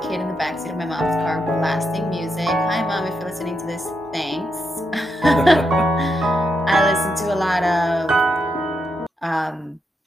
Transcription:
0.00 0.96 G#1 soft
0.00 0.04 D#4 soft
0.00 1.02 F#4 soft
0.00 1.02 G#4 soft
0.00 0.95 B4 soft
0.00 1.02 C#5 medium
0.00 1.00 D#5 soft
0.00 0.96 F5 soft
0.00 1.00 F#5 medium
0.00 1.02 G#5 soft
0.00 1.02 A#5 soft
0.00 1.02 B5 medium
0.00 1.02 C#6 medium
0.00 1.02 D#6 medium
0.04 0.81 D#4 soft
0.52 1.00 B3 soft
0.99 5.21 A1 soft
0.99 1.45 A4 soft
0.99 1.45 D#5 soft
0.99 1.45 F#5 soft
0.99 1.47 A5 medium
1.46 2.28 E3 soft
1.46 2.44 G#4 soft
1.46 2.43 C#5 soft
1.46 2.43 E5 soft
1.46 2.47 G#5 medium
1.97 2.76 A3 soft
2.47 3.23 D#4 soft
2.47 5.21 C#5 medium
2.47 5.21 F#5 medium
2.47 5.21 A5 medium
2.47 5.24 C#6 medium
2.94 3.69 G#4 soft
3.40 4.14 E4 soft
3.85 4.59 G#4 soft
4.32 5.05 D#4 soft
4.77 5.23 A3 soft
5.22 9.07 E2 soft
5.22 5.69 B4 medium
5.22 5.69 E5 medium
5.22 5.69 G#5 medium
5.22 5.71 B5 medium
5.71 6.53 E3 soft
5.71 6.19 C#5 medium
5.71 6.19 F#5 medium
5.71 6.20 A#5 medium
5.71 6.22 C#6 medium
6.22 7.02 A#3 soft
6.22 6.70 D#5 soft
6.22 6.69 G#5 soft
6.22 6.70 B5 medium
6.22 6.72 D#6 medium
6.72 7.48 D#4 soft
6.72 8.06 G#5 medium
6.72 8.06 C#6 medium
6.72 8.06 E6 medium
6.72 8.09 G#6 medium
7.20 7.92 G#4 soft
7.65 8.36 E4 soft
8.09 8.81 G#4 soft
8.09 9.07 F#5 medium
8.09 9.07 B5 medium
8.09 9.07 D#6 medium
8.09 9.07 F#6 medium
8.55 9.07 D#4 soft
8.99 9.07 A#3 soft

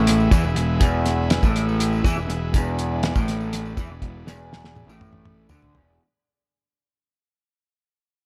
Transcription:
0.00 0.27 A1 medium
0.00 0.31 A2 medium
0.00 5.95 G#3 medium
0.00 2.50 E4 medium
0.00 5.96 B4 medium
0.07 snare soft
0.07 closed hi-hat loud
0.07 tambourine soft
0.20 tambourine soft
0.31 0.43 E2 medium
0.31 0.43 E3 loud
0.31 kick loud
0.31 closed hi-hat medium
0.31 tambourine medium
0.44 0.56 E1 medium
0.44 0.55 E2 medium
0.44 tambourine soft
0.56 0.79 E1 medium
0.56 0.76 E2 medium
0.56 closed hi-hat medium
0.80 1.38 E1 medium
0.80 1.42 E2 loud
0.80 kick loud
0.80 closed hi-hat loud
0.80 tambourine medium
1.06 snare soft
1.06 closed hi-hat medium
1.30 snare loud
1.30 closed hi-hat loud
1.42 2.00 A1 medium
1.42 2.04 A2 medium
1.42 kick loud
1.42 tambourine medium
1.56 closed hi-hat medium
1.69 tambourine soft
1.80 closed hi-hat loud
1.80 tambourine soft
1.93 tambourine soft
2.04 2.15 E2 medium
2.04 2.16 E3 loud
2.04 kick loud
2.04 snare soft
2.04 closed hi-hat medium
2.04 tambourine medium
2.16 2.27 E1 medium
2.16 2.29 E2 medium
2.28 2.51 E1 medium
2.28 2.49 E2 medium
2.28 closed hi-hat medium
2.54 3.11 E1 medium
2.54 3.16 E2 loud
2.54 5.98 D4 medium
2.54 kick loud
2.54 closed hi-hat medium
2.54 tambourine loud
2.79 closed hi-hat medium
3.03 snare loud
3.03 closed hi-hat medium
3.15 3.73 A1 medium
3.15 3.77 A2 medium
3.15 kick loud
3.15 tambourine medium
3.28 snare soft
3.28 closed hi-hat medium
3.41 tambourine soft
3.53 snare soft
3.53 closed hi-hat loud
3.53 tambourine soft
3.65 tambourine soft
3.77 3.89 E2 medium
3.77 3.90 E3 loud
3.77 kick loud
3.77 closed hi-hat medium
3.77 tambourine medium
3.90 4.01 E1 medium
3.90 4.02 E2 medium
4.02 4.25 E1 medium
4.02 4.23 E2 medium
4.02 kick medium
4.02 closed hi-hat medium
4.26 4.84 E1 medium
4.26 4.88 E2 loud
4.26 snare medium
4.26 tambourine loud
4.53 snare medium
4.53 tambourine soft
4.65 snare medium
4.76 high tom medium
4.76 tambourine soft
4.87 5.46 A1 medium
4.87 5.50 A2 medium
4.87 tambourine medium
5.01 mid tom medium
5.01 tambourine soft
5.13 mid tom medium
5.25 mid tom loud
5.49 5.73 D2 medium
5.49 5.75 D3 loud
5.49 mid tom loud
5.49 tambourine loud
5.62 floor tom medium
5.74 5.98 E1 loud
5.74 5.99 E2 loud
5.74 floor tom medium

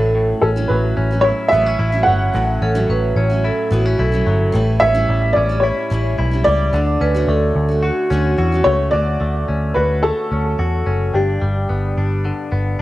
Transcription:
0.00 0.33 A1 medium
0.00 0.14 A2 medium
0.00 0.56 A2 medium
0.00 0.56 F#3 medium
0.00 0.69 F#3 medium
0.00 0.57 C#4 medium
0.00 0.56 E4 medium
0.00 0.26 A4 loud
0.15 2.34 A2 medium
0.42 0.65 A1 medium
0.42 0.97 C#4 medium
0.42 0.48 A4 medium
0.56 1.12 A2 medium
0.56 1.12 F#3 medium
0.56 1.12 C#4 medium
0.56 1.10 E4 medium
0.68 0.93 A1 medium
0.68 2.06 F#3 medium
0.68 1.25 B4 medium
0.97 1.31 A1 medium
0.97 1.51 C#4 medium
1.11 1.51 F#3 soft
1.11 1.52 C#4 medium
1.11 1.52 E4 medium
1.21 1.79 E4 medium
1.21 1.28 C#5 loud
1.48 1.93 A2 medium
1.48 1.66 B3 medium
1.48 2.01 E5 loud
1.53 1.75 A1 medium
1.53 1.93 F#3 medium
1.53 1.92 C#4 medium
1.53 1.91 E4 medium
1.66 2.61 C#4 medium
1.79 2.02 A1 medium
1.79 3.44 E4 medium
1.92 2.34 F#3 soft
1.92 2.34 C#4 medium
1.92 2.34 E4 medium
2.03 3.66 F#5 medium
2.07 2.30 G1 medium
2.07 2.89 F#3 medium
2.34 2.57 A1 medium
2.34 2.75 A2 medium
2.34 4.52 A2 medium
2.34 2.75 F#3 medium
2.34 2.74 C#4 medium
2.34 2.74 E4 medium
2.62 2.84 A1 medium
2.62 3.17 C#4 medium
2.62 2.87 A4 medium
2.75 3.31 A2 medium
2.75 3.31 F#3 medium
2.75 3.31 C#4 medium
2.75 3.29 E4 medium
2.89 3.12 A1 medium
2.89 4.25 F#3 medium
2.89 3.15 B4 medium
3.16 3.50 A1 medium
3.16 3.71 C#4 medium
3.16 3.42 C#5 medium
3.30 3.71 F#3 soft
3.30 3.72 C#4 medium
3.30 3.71 E4 medium
3.44 3.99 E4 medium
3.44 3.73 A4 medium
3.70 3.94 A1 medium
3.70 4.12 A2 medium
3.70 4.13 F#3 medium
3.70 3.85 B3 medium
3.70 4.12 C#4 medium
3.70 4.11 E4 medium
3.70 4.00 F#4 medium
3.85 4.59 C#4 medium
3.99 4.22 B1 loud
3.99 5.63 E4 medium
3.99 4.63 A4 medium
4.12 4.53 F#3 medium
4.12 4.54 C#4 medium
4.12 4.53 E4 medium
4.26 4.49 G1 medium
4.26 4.59 F#3 medium
4.52 4.77 A1 medium
4.52 6.73 A2 medium
4.52 4.94 E3 medium
4.52 4.94 G3 medium
4.52 4.93 C#4 medium
4.52 4.93 E4 medium
4.80 5.04 A1 loud
4.80 5.36 C#4 medium
4.80 5.37 E5 loud
4.94 5.51 A2 medium
4.94 5.50 E3 medium
4.94 5.50 G3 medium
4.94 5.51 C#4 medium
4.94 5.48 E4 medium
5.09 5.31 A1 loud
5.09 6.45 G3 soft
5.33 5.70 A1 loud
5.33 6.49 C#4 medium
5.33 5.63 D5 medium
5.49 5.90 G3 soft
5.49 5.91 C#4 soft
5.49 5.91 E4 medium
5.60 6.17 E4 medium
5.60 6.13 C#5 medium
5.90 6.14 A1 medium
5.90 6.32 E3 medium
5.90 6.32 G3 medium
5.90 6.32 C#4 medium
5.90 6.30 E4 medium
6.18 6.41 B1 loud
6.18 6.79 E4 medium
6.31 6.73 G3 soft
6.31 6.74 C#4 medium
6.31 6.73 E4 medium
6.44 6.69 C#2 medium
6.44 6.79 G3 medium
6.44 8.34 D5 loud
6.73 6.96 D2 medium
6.73 7.14 D3 medium
6.73 8.92 D3 medium
6.73 7.15 A3 medium
6.73 7.13 F#4 medium
7.01 7.23 D2 loud
7.01 8.10 C#4 medium
7.01 7.27 B4 loud
7.14 8.10 D3 medium
7.14 7.71 A3 medium
7.14 7.68 F#4 medium
7.28 7.50 D2 medium
7.28 8.65 A3 medium
7.28 7.85 A4 loud
7.56 7.89 D2 loud
7.69 8.10 A3 soft
7.69 8.10 F#4 medium
7.83 8.38 F#4 medium
7.83 8.35 F#4 medium
8.10 8.34 D2 loud
8.10 8.52 D3 medium
8.10 8.52 A3 medium
8.10 9.48 C#4 medium
8.10 8.53 C#4 medium
8.10 8.51 F#4 medium
8.38 8.61 E2 medium
8.38 8.55 E4 medium
8.38 8.93 F#4 medium
8.52 8.95 A3 soft
8.52 8.94 C#4 medium
8.52 8.93 F#4 medium
8.56 8.91 F#4 medium
8.64 8.88 C#2 medium
8.64 9.20 A3 medium
8.64 8.93 C#5 loud
8.91 9.16 D2 medium
8.91 12.25 D3 medium
8.91 9.75 F#4 medium
8.91 9.77 D5 loud
9.20 9.44 D2 medium
9.20 10.02 A3 medium
9.48 9.71 D2 medium
9.48 10.30 C#4 soft
9.74 10.10 D2 medium
9.74 10.58 F#4 medium
9.74 10.01 B4 medium
10.03 11.19 A3 medium
10.03 11.10 A4 medium
10.32 10.54 D2 medium
10.32 10.85 C#4 soft
10.59 10.82 E2 medium
10.59 11.14 F#4 medium
10.86 11.09 F#1 medium
10.86 11.20 C#4 medium
11.14 11.37 G1 medium
11.14 12.81 G2 medium
11.14 11.97 D4 medium
11.14 12.20 G4 medium
11.42 11.65 G1 loud
11.42 12.81 G3 medium
11.69 11.92 G1 medium
11.69 12.51 B3 medium
11.97 12.31 G1 medium
11.97 12.79 D4 soft
12.25 12.81 D3 medium
12.52 12.75 G1 medium
12.52 12.81 B3 medium

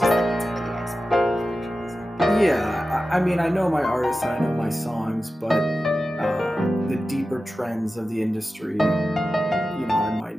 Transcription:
0.00 2.18 A#1 medium
0.00 2.18 A#2 medium
0.00 1.04 F4 medium
0.00 1.04 G#4 medium
0.00 1.04 A#4 medium
0.00 1.05 C5 medium
0.00 0.09 D5 medium
0.00 0.19 G#5 medium
0.00 0.19 C6 medium
0.11 1.09 D#5 loud
1.11 2.13 F4 medium
1.11 2.14 G#4 medium
1.11 2.14 A#4 medium
1.11 2.15 C5 medium
1.11 2.14 F5 medium
2.20 4.36 D#2 medium
2.20 4.36 D#3 medium
2.20 3.23 F4 medium
2.20 3.23 G4 medium
2.20 3.23 A#4 medium
2.20 3.24 D5 medium
2.20 3.24 D#5 loud
3.84 4.03 C6 medium
4.03 4.21 G5 medium
4.03 4.21 A#5 medium
4.22 4.57 D#5 medium
4.22 4.57 G5 medium
4.39 4.89 D#3 soft
4.39 4.89 G3 soft
4.39 4.89 A#3 medium
5.50 5.83 D#3 soft
5.50 5.83 G3 soft
5.50 5.83 A#3 soft
5.50 5.88 D#5 medium
5.85 6.20 D5 medium
6.23 6.42 C5 medium
6.39 6.60 A#4 medium
6.57 8.75 G2 soft
6.57 8.75 F3 soft
6.57 8.75 B3 medium
6.57 8.37 G4 medium
8.79 9.28 F2 medium
8.79 9.28 D#3 soft
8.79 9.28 A3 medium
8.79 9.17 D#5 medium
9.16 9.35 F5 medium
9.34 9.53 D#5 medium
9.52 9.86 F5 medium
9.90 10.20 A5 medium

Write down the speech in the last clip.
just like the tip of the iceberg of country music Yeah, I, I mean I know my artists I know my songs, but uh, the deeper trends of the industry, you know, Mhm. I might